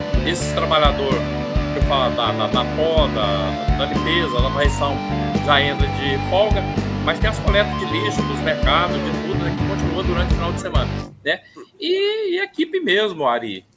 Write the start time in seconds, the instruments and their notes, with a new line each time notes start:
Already playing: tonewheel organ D4 F#4 A4, lead electric guitar D5
0.12 picked electric bass D2, distorted electric guitar D3 B3, kick
0.19 lead electric guitar C5
0.40 picked electric bass D2, distorted electric guitar D3 A3, lead electric guitar D5, open hi-hat
0.64 lead electric guitar D5
0.85 picked electric bass D2, kick
1.09 picked electric bass D2, distorted electric guitar D3 B3, snare, open hi-hat
1.54 picked electric bass D2, distorted electric guitar D3 B3, kick
1.80 picked electric bass D2, distorted electric guitar D3 A3, tonewheel organ F4 F#4 A4 D5, kick, open hi-hat
2.26 picked electric bass A2
2.51 picked electric bass D2, distorted electric guitar D3 B3, snare, open hi-hat
2.97 picked electric bass D2, distorted electric guitar D3 B3, kick
3.22 picked electric bass D2, distorted electric guitar D3 A3, lead electric guitar D5, open hi-hat
3.49 lead electric guitar F5
3.68 picked electric bass D2, lead electric guitar F#5, kick
3.93 picked electric bass D2, distorted electric guitar D3 B3, lead electric guitar C6, snare, open hi-hat
4.37 picked electric bass A1, distorted electric guitar D3 B3, kick
4.61 distorted electric guitar G2 D3, tonewheel organ A#3 D4 A4 F5, open hi-hat
4.65 picked electric bass G1, lead electric guitar A#5, kick
4.90 lead electric guitar G5
5.09 picked electric bass D2, lead electric guitar F5
5.33 picked electric bass G1, distorted electric guitar G2 E3, lead electric guitar G5, snare, open hi-hat
5.79 picked electric bass G1, distorted electric guitar G2 E3, kick
6.05 picked electric bass G1, distorted electric guitar G2 D3, open hi-hat
6.51 picked electric bass G1, kick
6.75 picked electric bass G1, distorted electric guitar G2 E3, snare, open hi-hat
7.21 picked electric bass G1, distorted electric guitar G2 E3, kick
7.46 picked electric bass D2, distorted electric guitar D3 A3, tonewheel organ C#4 F#4 G4 A#4, lead electric guitar C6, kick, open hi-hat
7.60 lead electric guitar F#5
7.68 tonewheel organ D4 F4 F#4 A4
7.73 lead electric guitar C6
7.84 lead electric guitar F#5
7.91 picked electric bass A2, lead electric guitar C6
8.09 lead electric guitar F#5
8.17 picked electric bass D2, distorted electric guitar D3 B3, lead electric guitar C6, snare, open hi-hat
8.31 lead electric guitar F#5
8.41 lead electric guitar D5
8.61 picked electric bass D2, distorted electric guitar D3 B3, kick
8.87 picked electric bass D2, distorted electric guitar D3 A3, snare
9.13 snare
9.33 picked electric bass D2, high tom
9.48 high tom
9.57 picked electric bass D2, distorted electric guitar D3 B3, mid tom
9.83 mid tom
10.02 picked electric bass D2, distorted electric guitar D3 B3, floor tom
10.18 floor tom
10.28 picked electric bass G1, distorted electric guitar G2 D3 G3, tonewheel organ A#3 D4 F4 A4, kick, snare
10.75 picked electric bass G1, distorted electric guitar G2 D3 G3, kick, crash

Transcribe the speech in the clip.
esses trabalhadores que eu falo da, da, da poda, da limpeza, da varrição, já entra de folga, mas tem as coletas de lixo dos mercados, de tudo, né, que continua durante o final de semana, né? E, e equipe mesmo, Ari.